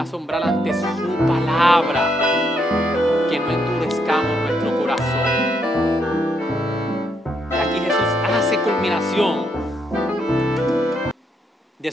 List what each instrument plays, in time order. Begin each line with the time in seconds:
0.31 grand piano D#5
0.43 grand piano G2 F3 B3 F5
0.69 grand piano D5
0.82 saxophone section F3 B3 D4 G4
0.97 saxophone section G#4
1.05 saxophone section G3 D4 E4 A4
1.19 grand piano C2 E3
1.44 saxophone section G3 D4 E4 B4
1.55 grand piano E3 B3 C4 D4
1.81 saxophone section G3 D4 E4 C5
1.93 grand piano G1, saxophone section D4 G4 B4 E5
2.20 saxophone section D4 G4 B4 E5
2.32 grand piano E3 B3 C4 D4
2.57 saxophone section B3 F4 G#4 D5
2.70 grand piano E2 G#3
2.95 saxophone section G#3 D4 F4 B4
3.08 grand piano F3 G#3 D4 E4
3.33 saxophone section F3 B3 D4 G#4
3.47 grand piano B1
3.81 saxophone section F3 B3 D4 G4 G#4
3.85 grand piano F3 G#3 D4 E4
4.09 saxophone section G3 C4 E4 A4
4.23 grand piano A1
4.48 saxophone section G3 C4 E4 B4
4.61 grand piano G3 A3 B3 C4
4.85 saxophone section G3 B3 E4 C5
4.98 grand piano E1, saxophone section C4 G4 B4 E5
5.23 saxophone section C4 G4 B4 E5
5.37 grand piano G3 A3 B3 C4
5.62 saxophone section A#3 E4 G4 D5
5.74 grand piano E2 E3
6.00 saxophone section E3 A#3 D4 G4
6.11 grand piano E3 G3 D4
6.39 saxophone section G3 C#4 E4 A4
6.49 grand piano A1 C#3
6.87 grand piano G3 A3 C#4
7.25 grand piano D2
7.51 saxophone section C4 F4 A4 E5
7.63 grand piano F3 C4 D4 E4
7.90 saxophone section C4 F4 A4 D5
8.00 grand piano A1
8.28 saxophone section C4 F4 A4 D5
8.39 grand piano F3 C4 D4 E4
8.67 saxophone section F3 B3 D4 A4
8.78 grand piano G2
9.16 grand piano F3 G3 A3 B3 E4
9.54 grand piano D2 D3
9.91 grand piano F3 G3 A3 B3 E4, saxophone section F3 B3 D4 G4
10.08 saxophone section G#4
10.18 saxophone section G3 D4 E4 A4
10.28 grand piano C2 E3
10.57 saxophone section G3 D4 E4 B4
10.66 grand piano E3 B3 C4 D4
10.94 saxophone section G3 D4 E4 C5
11.05 grand piano G1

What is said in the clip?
asombrar ante su palabra que no endurezcamos nuestro corazón. Y aquí Jesús hace culminación de